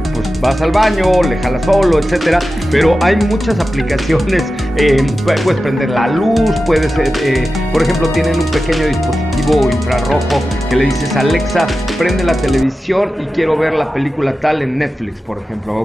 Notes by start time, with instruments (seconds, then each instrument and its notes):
0.05 808-style bass D#1, synth pluck D#3, clean electric guitar D#4, closed hi-hat
0.15 closed hi-hat
0.25 synth pluck F#3, closed hi-hat
0.35 808-style bass D#1, closed hi-hat
0.44 808-style bass A#1, clean electric guitar D#4, closed hi-hat
0.51 closed hi-hat
0.58 closed hi-hat
0.64 synth pluck D#4, clean electric guitar F4
0.74 808-style bass D#1, closed hi-hat
0.84 clean electric guitar D#4, synth pluck F4, snare, clap, closed hi-hat
0.94 closed hi-hat
1.04 808-style bass D#1, synth pluck D#3, clean electric guitar D#4, closed hi-hat
1.14 closed hi-hat
1.23 synth pluck F#3, clean electric guitar F#4, closed hi-hat
1.43 808-style bass D#1, synth pluck A#3, closed hi-hat
1.63 synth pluck D#3, clean electric guitar D#4, closed hi-hat
1.73 closed hi-hat
1.83 synth pluck F#3, closed hi-hat
1.92 808-style bass D#1, closed hi-hat
2.02 clean electric guitar D#4, closed hi-hat
2.09 closed hi-hat
2.15 closed hi-hat
2.22 synth pluck D#4, clean electric guitar F4, snare, clap
2.32 808-style bass D#1, closed hi-hat
2.42 clean electric guitar D#4, synth pluck F4, snare, clap, closed hi-hat
2.51 closed hi-hat
2.61 808-style bass D#2, synth pluck D#3, clean electric guitar D#4, closed hi-hat
2.71 closed hi-hat
2.81 synth pluck F#3, clean electric guitar F#4, closed hi-hat
3.01 synth pluck A#3, closed hi-hat
3.21 808-style bass G#1, synth pluck G#3, clean electric guitar G#3, closed hi-hat
3.31 closed hi-hat
3.40 808-style bass B1, synth pluck B3, closed hi-hat
3.50 808-style bass G#2, closed hi-hat
3.60 808-style bass F#1, clean electric guitar G#3, closed hi-hat
3.67 closed hi-hat
3.73 closed hi-hat
3.80 clean electric guitar B3, synth pluck F#4
3.90 808-style bass G#1, closed hi-hat
3.99 clean electric guitar G#3, synth pluck G#4, snare, clap, closed hi-hat
4.09 closed hi-hat
4.19 808-style bass G#1, synth pluck G#3, clean electric guitar G#3, closed hi-hat
4.29 closed hi-hat
4.39 synth pluck B3, clean electric guitar F#4, closed hi-hat
4.59 808-style bass G#1, synth pluck D#4, closed hi-hat
4.78 clean electric guitar G#3, synth pluck G#3, closed hi-hat
4.89 closed hi-hat
4.98 synth pluck B3, closed hi-hat
5.08 808-style bass G#2, closed hi-hat
5.18 clean electric guitar G#3, closed hi-hat
5.28 closed hi-hat
5.38 clean electric guitar B3, synth pluck F#4, snare, clap, open hi-hat
5.48 808-style bass G#2, closed hi-hat
5.57 clean electric guitar G#3, synth pluck G#4
5.77 synth pluck G#3, clean electric guitar G#3
5.97 synth pluck B3, clean electric guitar F#4
6.17 synth pluck D#4
6.36 808-style bass D#1, synth pluck D#3, string section F#3 D#5 A#5, clean electric guitar D#4, soft synth lead F5, closed hi-hat
6.47 closed hi-hat
6.56 808-style bass D#1, synth pluck F#3, closed hi-hat
6.66 closed hi-hat
6.76 808-style bass A#1, clean electric guitar D#4, soft synth lead F#5, closed hi-hat
6.83 closed hi-hat
6.89 closed hi-hat
6.96 808-style bass D#1, synth pluck D#4
7.06 closed hi-hat
7.15 clean electric guitar D#4, synth pluck F#4, snare, clap, closed hi-hat
7.25 closed hi-hat
7.35 808-style bass D#1, synth pluck D#3, clean electric guitar D#4, closed hi-hat
7.45 closed hi-hat
7.55 synth pluck F#3, clean electric guitar F#4, closed hi-hat
7.74 synth pluck A#3, closed hi-hat
7.80 closed hi-hat
7.85 closed hi-hat
7.90 closed hi-hat
7.94 synth pluck D#3, clean electric guitar D#4, soft synth lead D#5, closed hi-hat
8.04 closed hi-hat
8.14 808-style bass D#2, synth pluck F#3, closed hi-hat
8.24 closed hi-hat
8.34 clean electric guitar D#4, closed hi-hat
8.41 closed hi-hat
8.47 closed hi-hat
8.54 808-style bass D#1, synth pluck D#4, clean electric guitar F4, snare, clap, open hi-hat
8.63 closed hi-hat
8.73 clean electric guitar D#4, synth pluck F4, soft synth lead F5, snare, clap, closed hi-hat
8.83 closed hi-hat
8.93 808-style bass D#2, synth pluck D#3, clean electric guitar D#4, closed hi-hat
9.03 closed hi-hat
9.13 synth pluck F#3, clean electric guitar F#4, closed hi-hat
9.32 808-style bass D#1, synth pluck A#3, soft synth lead D5, closed hi-hat
9.38 closed hi-hat
9.43 closed hi-hat
9.47 closed hi-hat
9.52 808-style bass G#1, synth pluck G#3, clean electric guitar G#3, soft synth lead D#5, string section G#5 B5, closed hi-hat
9.62 closed hi-hat
9.72 808-style bass D#2, synth pluck B3, closed hi-hat
9.82 closed hi-hat
9.92 808-style bass F#1, clean electric guitar G#3, soft synth lead F5, closed hi-hat
9.98 closed hi-hat
10.05 closed hi-hat
10.11 808-style bass D#2, clean electric guitar B3, synth pluck F#4
10.21 closed hi-hat
10.31 clean electric guitar G#3, synth pluck G#4, snare, clap, closed hi-hat
10.41 closed hi-hat
10.51 808-style bass G#1, synth pluck G#3, clean electric guitar G#3, closed hi-hat
10.61 closed hi-hat
10.71 synth pluck B3, clean electric guitar F#4, closed hi-hat
10.90 synth pluck D#4, closed hi-hat
10.95 closed hi-hat
11.00 closed hi-hat
11.05 closed hi-hat
11.10 clean electric guitar G#3, synth pluck G#3, soft synth lead D#5, closed hi-hat
11.20 closed hi-hat
11.30 808-style bass G#1, synth pluck B3, closed hi-hat
11.40 closed hi-hat
11.50 clean electric guitar G#3, closed hi-hat
11.60 closed hi-hat
11.69 808-style bass F#1, clean electric guitar B3, synth pluck F#4, snare, clap, open hi-hat
11.79 closed hi-hat
11.89 clean electric guitar G#3, synth pluck G#4, snare, clap, closed hi-hat
11.99 closed hi-hat
12.09 808-style bass G#1, synth pluck G#3, clean electric guitar G#3, closed hi-hat
12.19 closed hi-hat
12.28 synth pluck B3, clean electric guitar F#4, closed hi-hat
12.34 closed hi-hat
12.39 closed hi-hat
12.43 closed hi-hat
12.48 808-style bass G#1, synth pluck D#4, closed hi-hat
12.53 closed hi-hat
12.58 closed hi-hat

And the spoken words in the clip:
pues vas al baño, le jalas solo, etcétera, pero hay muchas aplicaciones, eh, puedes prender la luz, puedes, eh, eh, por ejemplo, tienen un pequeño dispositivo infrarrojo que le dices, Alexa, prende la televisión y quiero ver la película tal en Netflix, por ejemplo, o